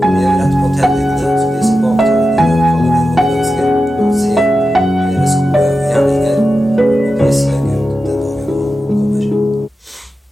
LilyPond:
\new Staff \with { instrumentName = "Felt piano" } { \time 6/8 \key fis \minor \tempo 4. = 50 << { gis''4 fis''4. e''8 | gis''4 fis''4. e''8 | fis''4 d''8 cis''4 b'8 | cis''4. r4. | } \\ { fis,8 cis8 <cis' gis'>8 <cis' gis'>8 a8 <cis' gis'>8 | e,8 b,8 <cis' gis'>8 <cis' gis'>8 gis8 <cis' gis'>8 | fis,8 cis8 <cis' gis'>8 <cis' gis'>8 a8 <cis' gis'>8 | cis,8 gis,8 <e' gis'>8 <e' gis'>8 gis8 <e' gis'>8 | } >> }